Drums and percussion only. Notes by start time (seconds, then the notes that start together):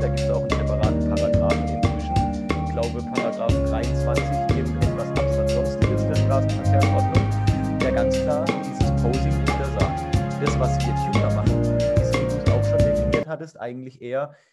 0.01 shaker
0.17 closed hi-hat, shaker
0.34 shaker
0.50 cross-stick, closed hi-hat, shaker
0.67 shaker
0.83 kick, closed hi-hat, shaker
1.01 shaker
1.17 closed hi-hat, shaker
1.33 kick, shaker
1.50 cross-stick, closed hi-hat, shaker
1.67 shaker
1.83 kick, cross-stick, closed hi-hat, shaker
2.00 shaker
2.16 kick, closed hi-hat, shaker
2.33 shaker
2.49 cross-stick, closed hi-hat, shaker
2.66 shaker
2.83 closed hi-hat, shaker
2.99 shaker
3.15 cross-stick, closed hi-hat, shaker
3.33 shaker
3.49 kick, closed hi-hat, shaker
3.66 shaker
3.83 closed hi-hat, shaker
3.99 shaker
4.15 closed hi-hat, shaker
4.16 cross-stick, shaker
4.33 shaker
4.49 kick, cross-stick, closed hi-hat, shaker
4.66 shaker
4.82 kick, closed hi-hat, shaker
4.99 shaker
5.16 cross-stick, closed hi-hat, shaker
5.32 shaker
5.47 closed hi-hat, shaker
5.49 shaker
5.65 shaker
5.82 kick, cross-stick, closed hi-hat, shaker
5.97 shaker
6.14 closed hi-hat, shaker
6.16 shaker
6.31 shaker
6.33 shaker
6.49 closed hi-hat, shaker
6.64 shaker
6.80 closed hi-hat, shaker
6.82 cross-stick, shaker
6.98 shaker
7.15 kick, cross-stick, closed hi-hat, shaker
7.31 shaker
7.47 kick, closed hi-hat, shaker
7.64 shaker
7.80 cross-stick, closed hi-hat, shaker
7.97 shaker
8.14 closed hi-hat, shaker
8.30 shaker
8.32 shaker
8.47 cross-stick, closed hi-hat, shaker
8.63 shaker
8.81 kick, closed hi-hat, shaker
8.82 shaker
8.97 shaker
8.99 shaker
9.14 closed hi-hat, shaker
9.31 shaker
9.32 shaker
9.47 cross-stick, closed hi-hat, shaker
9.64 shaker
9.80 kick, cross-stick, closed hi-hat, shaker
9.97 shaker
10.13 kick, closed hi-hat, shaker
10.16 shaker
10.30 shaker
10.33 shaker
10.46 cross-stick, closed hi-hat, shaker
10.64 shaker
10.80 closed hi-hat, shaker
10.96 shaker
10.99 shaker
11.13 cross-stick, closed hi-hat, shaker
11.30 shaker
11.47 kick, closed hi-hat, shaker
11.64 shaker
11.80 closed hi-hat, shaker
11.96 kick, shaker
12.11 closed hi-hat, shaker
12.13 cross-stick, shaker
12.29 shaker
12.46 kick, cross-stick, closed hi-hat, shaker
12.63 shaker
12.79 kick, closed hi-hat, shaker
12.96 shaker
13.13 cross-stick, closed hi-hat, shaker